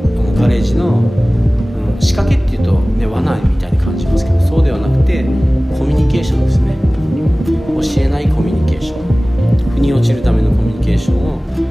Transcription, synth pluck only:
\new Staff \with { instrumentName = "Synth pluck" } { \time 4/4 \key bes \major \tempo 4 = 106 <f bes d' f'>8 r16 <f bes d' g'>8 <f bes d' f'>4. r8. <g a c' f'>8~ | <g a c' f'>8 r16 <g a c' f'>4. r8 <g a c' f'>4 r16 | <g c' ees' g'>8 r16 <g c' ees' bes'>8 <g c' ees' g'>4. r4 r16 | <ges bes ees' ges'>8 r16 <ges bes ees' f'>4. r8 <ges bes ees' ges'>4 r16 |
<f bes d' f'>8 r16 <f bes d' f'>8 <f bes d' f'>4. r8. <g a c' f'>8 | }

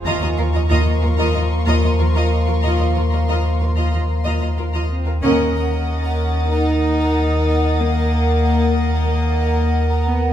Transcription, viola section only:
\new Staff \with { instrumentName = "Viola section" } { \time 4/4 \key ees \mixolydian \tempo 4 = 93 f'16 f'16 f'16 f'16 f'16 r16 f'16 f'16 f'16 r16 f'16 f'16 f'16 f'16 r16 f'16 | f'16 f'16 f'16 f'16 f'16 r16 f'16 f'16 f'16 r16 f'16 f'16 f'16 f'16 r16 f'16 | \key ees \minor bes'1~ | bes'1 | }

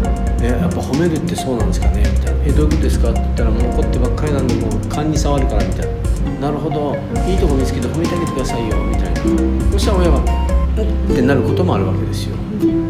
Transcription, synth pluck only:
\new Staff \with { instrumentName = "Synth pluck" } { \time 4/4 \key bes \minor \tempo 4 = 135 f''8 des''8 bes'8 f'8 des'8 bes8 f''8 des''8 | f''8 des''8 bes'8 f'8 des'8 bes8 f''8 des''8 | f''8 des''8 bes'8 f'8 des'8 bes8 f''8 des''8 | f''8 des''8 bes'8 f'8 des'8 bes8 f''8 des''8 |
f''8 des''8 bes'8 f'8 des'8 bes8 f''8 des''8 | f''8 des''8 bes'8 f'8 des'8 bes8 f''8 des''8 | }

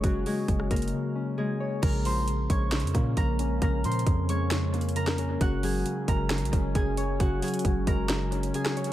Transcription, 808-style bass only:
\new Staff \with { instrumentName = "808-style bass" } { \clef bass \time 4/4 \key bes \minor \tempo 4 = 134 ges,,8 r8 ges,,8 ges,,8 r2 | bes,,4. bes,,8. f,16 bes,8 bes,,4 | bes,,8 bes,8 f,2. | ges,,4 r8 ges,,8. bes,,16 ges,,8 ges,,4 |
ges,,8 r8 ges,,8 ges,,4. r4 | }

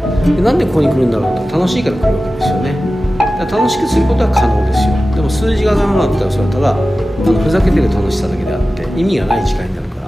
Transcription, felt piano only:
\new Staff \with { instrumentName = "Felt piano" } { \time 6/8 \key gis \phrygian \tempo 4. = 50 << { dis''4 e''8 fis''4 e''8 | fis''4 gis''8 a''4 gis''8 | fis''4. dis''4 cis''16 a'16 | b'4. dis''4 gis''8 | } \\ { fis,8 fis8 <fis' a'>8 <fis' a'>8 b8 <fis' a'>8 | fis,8 fis8 <fis' a'>8 <fis' a'>8 b8 <fis' a'>8 | gis,8 dis8 <fis' gis'>8 <fis' gis'>8 b8 <fis' gis'>8 | gis,8 dis8 <fis' gis'>8 <fis' gis'>8 b8 <fis' gis'>8 | } >> }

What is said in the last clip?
でなんでここに来るんだろうと楽しいから来るわけですよね。楽しくすることは可能ですよ。でも数字が上がらなかったらそれはただあのふざけてる楽しさだけであって意味がない時間になるから。